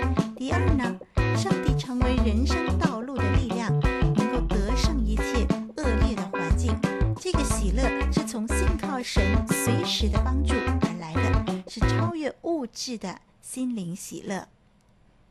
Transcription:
0.02 analog synth bass E2, clean electric guitar C4, closed hi-hat
0.17 clean electric guitar A3, muted clean electric guitar stroke, snare, closed hi-hat
0.37 muted clean electric guitar stroke
0.51 analog synth bass F#2, clean electric guitar C4 F#4 B4, muted clean electric guitar stroke, closed hi-hat
0.68 clean electric guitar A3, muted clean electric guitar stroke, kick, snare
0.84 clean electric guitar F#3, closed hi-hat
1.01 muted clean electric guitar stroke
1.17 analog synth bass A2, clean electric guitar C4 F#4 B4, muted clean electric guitar stroke, kick, closed hi-hat
1.35 clean electric guitar A3, muted clean electric guitar stroke, snare
1.50 clean electric guitar F#3 C4 F#4 B4, snare, closed hi-hat
1.68 analog synth bass D3, muted clean electric guitar stroke, kick
1.83 muted clean electric guitar stroke, snare, open hi-hat
2.00 analog synth bass C#2, clean electric guitar A3 C4 F#4 B4, kick
2.18 analog synth bass D2, clean electric guitar A3, kick, closed hi-hat
2.36 closed hi-hat
2.49 clean electric guitar C4 F#4 B4, muted clean electric guitar stroke, closed hi-hat
2.68 analog synth bass E2, clean electric guitar F#3, closed hi-hat
2.83 clean electric guitar F#3, muted clean electric guitar stroke, snare, closed hi-hat
3.01 muted clean electric guitar stroke
3.18 analog synth bass F#2, clean electric guitar C4 F#4 B4, muted clean electric guitar stroke, closed hi-hat
3.34 clean electric guitar E3, kick, snare
3.51 clean electric guitar F#3, closed hi-hat
3.68 analog synth bass D3, muted clean electric guitar stroke
3.83 clean electric guitar C4 F#4 B4, muted clean electric guitar stroke, kick, closed hi-hat
4.02 analog synth bass D3, clean electric guitar E3, muted clean electric guitar stroke, kick, snare
4.17 clean electric guitar C4 F#4 B4, muted clean electric guitar stroke, snare, closed hi-hat
4.35 analog synth bass F#1, clean electric guitar E3
4.51 analog synth bass G1, clean electric guitar F#3, muted clean electric guitar stroke, snare, open hi-hat
4.68 analog synth bass G#1, clean electric guitar C4 F#4 B4
4.84 analog synth bass A1, clean electric guitar A3, kick, closed hi-hat
5.17 clean electric guitar C#4 G4 B4, muted clean electric guitar stroke, closed hi-hat
5.34 analog synth bass C2, clean electric guitar C#4, closed hi-hat
5.50 clean electric guitar A3, muted clean electric guitar stroke, snare, closed hi-hat
5.69 muted clean electric guitar stroke
5.83 analog synth bass C#2, clean electric guitar C#4 G4 B4, muted clean electric guitar stroke, closed hi-hat
6.01 clean electric guitar A3, muted clean electric guitar stroke, kick, snare
6.16 clean electric guitar G3, muted clean electric guitar stroke, closed hi-hat
6.33 clean electric guitar C#4 G4 B4
6.50 analog synth bass E2, muted clean electric guitar stroke, kick, closed hi-hat
6.68 clean electric guitar A3, muted clean electric guitar stroke
6.83 clean electric guitar G3 C#4 G4 B4, snare, closed hi-hat
7.01 analog synth bass A2, muted clean electric guitar stroke, kick
7.16 muted clean electric guitar stroke, snare, open hi-hat
7.34 analog synth bass G#1, clean electric guitar A3 C#4 G4 B4, kick
7.50 analog synth bass A1, clean electric guitar A3, kick, closed hi-hat
7.68 closed hi-hat
7.83 clean electric guitar C#4 G4 B4, muted clean electric guitar stroke, closed hi-hat
8.01 analog synth bass C2, clean electric guitar C#4, closed hi-hat
8.17 clean electric guitar A3, muted clean electric guitar stroke, snare, closed hi-hat
8.35 muted clean electric guitar stroke
8.49 analog synth bass C#2, clean electric guitar C#4 G4 B4, muted clean electric guitar stroke, open hi-hat
8.67 clean electric guitar A3, muted clean electric guitar stroke, kick, snare
8.83 clean electric guitar G3, closed hi-hat
9.01 muted clean electric guitar stroke
9.16 analog synth bass E2, clean electric guitar C#4 G4 B4, muted clean electric guitar stroke, kick, closed hi-hat
9.34 clean electric guitar A3, muted clean electric guitar stroke, kick, snare
9.49 clean electric guitar C#4 G4 B4, muted clean electric guitar stroke, snare, closed hi-hat
9.67 analog synth bass A2, clean electric guitar G3
9.83 clean electric guitar G3, muted clean electric guitar stroke, snare, open hi-hat
10.00 analog synth bass C#2, muted clean electric guitar stroke
10.15 analog synth bass D2, clean electric guitar A3, kick, closed hi-hat
10.49 clean electric guitar C4 F#4 B4, muted clean electric guitar stroke, closed hi-hat
10.67 analog synth bass E2, clean electric guitar C4, closed hi-hat
10.82 clean electric guitar A3, muted clean electric guitar stroke, snare, closed hi-hat
11.00 muted clean electric guitar stroke
11.15 analog synth bass F#2, clean electric guitar C4 F#4 B4, muted clean electric guitar stroke, closed hi-hat
11.33 clean electric guitar A3, muted clean electric guitar stroke, kick, snare
11.48 clean electric guitar F#3, closed hi-hat
11.67 muted clean electric guitar stroke
11.81 analog synth bass A2, clean electric guitar C4 F#4 B4, muted clean electric guitar stroke, kick, closed hi-hat
11.98 clean electric guitar A3, muted clean electric guitar stroke, snare

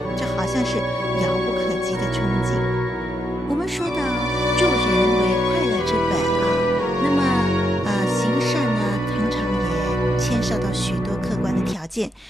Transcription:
0.03 double bass section B1, tuba B1, timpani B2, cello section B2, viola section E3 E4, bassoon G3, clarinet E4, french horn section G4, flute section C#5, violin section C#5 C#6, oboe C#5
0.30 viola section G3 C#4
0.54 viola section E3 E4
0.77 viola section G3 C#4
0.98 tuba B1, double bass section B1, cello section B2, viola section E3 E4, french horn section F#4
1.23 viola section G3 C#4
1.47 viola section E3 E4
1.70 viola section G3 C#4
1.93 tuba B1, double bass section B1, cello section B2, viola section E3 E4, bassoon F#3, clarinet E4, french horn section E4, oboe A#4
2.19 viola section F#3 F#4
2.41 viola section E3 E4, french horn section F#4
2.67 viola section F#3 F#4
2.89 tuba B1, double bass section B1, cello section B2, viola section E3 E4, french horn section E4
3.14 viola section F#3 F#4
3.38 viola section E3 E4, french horn section D4
3.61 viola section F#3 F#4
3.78 violin section E6
3.84 tuba B1, double bass section B1, cello section B2, timpani B2, viola section F#3 F#4, bassoon F#3, clarinet F#4, oboe B4, flute section D5, violin section D5 D6
4.83 french horn section F#4
5.29 flute section C#5, violin section C#5 C#6
5.78 tuba E1, double bass section E1, cello section E2, bassoon E3, viola section G3 E4, clarinet G4, french horn section G4, violin section B4 B5, flute section B4, oboe B4
6.28 viola section D4
6.79 tuba F#1, double bass section F#1, cello section F#2, bassoon C#3, viola section F#3 C#4, clarinet F#4, french horn section F#4, violin section A#4 A#5, flute section A#4, oboe C#5
7.31 french horn section E4
7.83 tuba B1, double bass section B1, bassoon B2, timpani B2, cello section B2, viola section F#3 D4, french horn section D4, clarinet F#4, flute section A#4, violin section A#4 A#5, oboe D5
8.01 timpani B2
8.09 timpani B2
8.19 timpani B2
8.27 timpani B2
8.34 timpani B2
8.42 timpani B2
8.67 timpani B2
8.75 timpani B2
8.83 timpani B2
8.91 bassoon B2, timpani B2, viola section F#3 D4, clarinet F#4, flute section B4, violin section B4 B5, oboe D5
9.00 timpani B2
9.08 timpani B2
9.16 timpani B2
9.24 timpani B2
9.33 timpani B2
9.41 timpani B2
9.49 timpani B2
9.56 timpani B2
9.63 timpani B2
9.72 timpani B2
9.88 timpani B2
9.96 timpani B2
10.06 timpani B2
10.12 timpani B2
10.21 timpani B2
10.29 timpani B2
10.38 timpani B2
10.47 timpani B2
10.54 timpani B2
10.63 timpani B2
10.69 timpani B2
10.78 timpani B2
10.86 timpani B2
10.94 timpani B2
11.02 timpani B2
11.09 timpani B2
11.17 timpani B2
11.25 timpani B2
11.33 timpani B2
11.42 timpani B2
11.49 timpani B2
11.57 timpani B2
11.66 timpani B2

